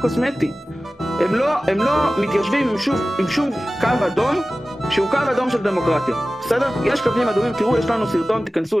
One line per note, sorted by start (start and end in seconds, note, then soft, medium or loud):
0.00 0.16 E2 medium
0.00 0.16 D3 medium
0.00 0.16 E3 medium
0.00 0.16 G3 medium
0.00 0.63 E5 medium
0.04 0.17 B3 medium
0.04 0.17 E4 medium
0.35 0.48 B1 soft
0.35 0.48 B2 soft
0.35 0.48 D3 soft
0.35 0.48 G3 soft
0.35 0.48 B3 soft
0.35 0.48 E4 soft
0.67 0.80 E2 soft
0.67 0.80 D3 soft
0.67 0.80 E3 soft
0.67 0.80 G3 soft
0.67 0.80 B3 soft
0.67 0.81 E4 soft
0.84 0.92 B4 soft
0.84 0.91 D5 medium
0.99 1.13 E2 medium
0.99 1.13 E3 medium
0.99 1.13 G3 medium
0.99 1.13 B3 medium
0.99 1.13 F#4 medium
0.99 1.45 B4 medium
0.99 1.49 E5 medium
1.31 1.45 B1 soft
1.31 1.45 B2 soft
1.31 1.45 E3 soft
1.31 1.45 G3 soft
1.31 1.45 B3 soft
1.31 1.45 F#4 soft
1.46 1.54 D5 medium
1.46 1.53 F#5 medium
1.63 1.76 E2 medium
1.63 1.76 E3 medium
1.63 1.76 G3 soft
1.63 1.76 B3 soft
1.63 1.77 F#4 soft
1.63 1.72 E5 medium
1.63 1.70 G5 medium
1.78 2.24 C5 medium
1.78 2.28 E5 medium
1.82 1.87 C#2 soft
1.87 1.91 D2 soft
1.91 1.95 D#2 medium
1.95 2.09 E2 medium
1.95 2.09 E3 medium
1.95 2.09 A3 medium
1.95 2.09 C4 medium
1.95 2.09 A4 medium
2.27 2.41 E2 soft
2.27 2.41 E3 soft
2.27 2.41 A3 soft
2.27 2.41 C4 soft
2.27 2.41 A4 medium
2.27 2.41 A4 soft
2.27 2.42 D5 medium
2.41 2.72 A4 medium
2.41 2.72 C5 medium
2.60 2.73 E2 soft
2.60 2.73 E3 soft
2.60 2.73 A3 soft
2.60 2.73 C4 soft
2.60 2.73 A4 soft
2.74 2.82 B4 medium
2.74 2.81 D5 medium
2.90 3.04 F#2 medium
2.90 3.04 E3 medium
2.90 3.04 F#3 medium
2.90 3.04 A#3 medium
2.90 3.04 C#4 medium
2.90 3.05 F#4 medium
2.90 3.34 C#5 medium
2.90 3.39 E5 medium
3.22 3.36 C#2 soft
3.22 3.36 C#3 soft
3.22 3.35 E3 soft
3.22 3.35 A#3 soft
3.22 3.35 C#4 soft
3.22 3.36 F#4 soft
3.37 3.46 D#5 medium
3.37 3.44 F#5 medium
3.52 3.68 E3 soft
3.52 3.68 E5 medium
3.52 3.67 G#5 medium
3.56 3.68 F#2 soft
3.56 3.68 F#3 medium
3.56 3.68 A#3 soft
3.56 3.68 C#4 soft
3.56 3.68 F#4 soft
3.67 4.13 F#5 medium
3.67 4.12 A5 medium
3.75 3.78 G#1 soft
3.75 3.81 A1 medium
3.82 3.85 A#1 medium
3.82 3.99 B1 medium
3.82 3.99 B2 medium
3.82 3.98 D#3 medium
3.82 3.98 A3 medium
3.82 3.99 B3 medium
3.86 3.99 F#4 medium
4.17 4.31 F#1 soft
4.17 4.31 F#2 soft
4.17 4.31 D#3 soft
4.17 4.31 A3 soft
4.17 4.31 B3 soft
4.17 4.31 F#4 soft
4.17 4.33 D#5 medium
4.17 4.32 G5 medium
4.32 4.49 D#5 medium
4.32 4.49 F#5 medium
4.49 4.64 B1 soft
4.49 4.63 B2 soft
4.49 4.63 D#3 soft
4.49 4.63 A3 soft
4.49 4.64 B3 soft
4.49 4.64 F#4 soft
4.49 4.58 B4 medium
4.49 4.56 E5 medium
4.65 4.74 B4 medium
4.65 4.72 D#5 medium
4.71 4.74 B1 soft
4.71 4.78 C2 soft
4.79 4.82 C#2 medium
4.79 5.26 E5 medium
4.83 4.96 D2 medium
4.83 4.96 D3 medium
4.83 4.96 F#3 medium
4.83 4.96 A3 medium
4.83 4.96 F#4 medium
4.83 5.28 A4 medium
5.15 5.28 A1 soft
5.15 5.28 A2 soft
5.15 5.28 D3 soft
5.15 5.29 F#3 soft
5.15 5.28 A3 soft
5.15 5.28 F#4 soft
5.31 5.40 D5 medium
5.31 5.38 F#5 medium
5.47 5.61 D2 soft
5.47 5.61 D3 soft
5.47 5.61 F#3 soft
5.47 5.61 A3 soft
5.47 5.62 F#4 soft
5.47 5.55 D5 medium
5.47 5.54 G5 medium
5.65 6.09 C5 medium
5.65 6.13 E5 medium
5.80 5.93 C2 medium
5.80 5.93 C3 medium
5.80 5.93 E3 medium
5.80 5.93 A3 medium
5.80 5.93 C4 medium
5.80 5.93 F#4 medium
6.11 6.25 C2 soft
6.11 6.25 C3 soft
6.11 6.25 E3 soft
6.11 6.25 A3 soft
6.11 6.25 C4 soft
6.11 6.25 F#4 soft
6.11 6.26 A4 medium
6.11 6.25 D5 medium
6.25 6.42 A4 medium
6.25 6.40 C5 medium
6.42 6.57 C2 soft
6.42 6.57 C3 medium
6.42 6.57 E3 soft
6.42 6.57 A3 soft
6.42 6.57 C4 soft
6.42 6.57 F#4 soft
6.42 6.50 A4 medium
6.42 6.49 C5 medium
6.59 6.95 B4 medium
6.59 6.95 D#5 medium
6.63 6.66 G#1 soft
6.68 6.71 A1 soft
6.68 6.74 A#1 medium
6.74 6.88 B1 medium
6.74 6.88 B2 medium
6.74 6.87 D#3 medium
6.74 6.88 A3 medium
6.74 6.88 B3 medium
6.74 6.88 F#4 medium
6.96 7.20 C5 medium
6.96 7.19 E5 medium
7.06 7.19 F#1 soft
7.06 7.19 F#2 soft
7.06 7.19 D#3 soft
7.06 7.19 A3 soft
7.06 7.19 B3 soft
7.06 7.19 F#4 soft
7.19 7.50 D#5 medium
7.19 7.50 F#5 medium
7.38 7.51 B1 soft
7.38 7.51 B2 soft
7.38 7.51 D#3 soft
7.38 7.51 A3 soft
7.38 7.51 B3 soft
7.38 7.51 F#4 soft
7.53 8.30 B4 medium
7.53 8.29 E5 medium
7.70 7.83 E2 medium
7.70 7.83 D3 medium
7.70 7.83 E3 medium
7.70 7.83 G3 medium
7.70 7.83 B3 medium
7.70 7.83 E4 medium
8.01 8.14 B1 soft
8.01 8.15 B2 soft
8.01 8.14 D3 soft
8.01 8.14 G3 soft
8.01 8.15 B3 soft
8.01 8.15 E4 soft
8.34 8.46 E2 soft
8.34 8.46 D3 soft
8.34 8.46 E3 soft
8.34 8.46 G3 soft
8.34 8.46 B3 soft
8.34 8.46 E4 soft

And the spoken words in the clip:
קוסמטיים. הם לא, הם לא מתיישבים עם, שוב, עם שום קו אדום, שהוא קו אדום של דמוקרטיה. בסדר? יש קווים אדומים, תראו, יש לנו סרטון, תיכנסו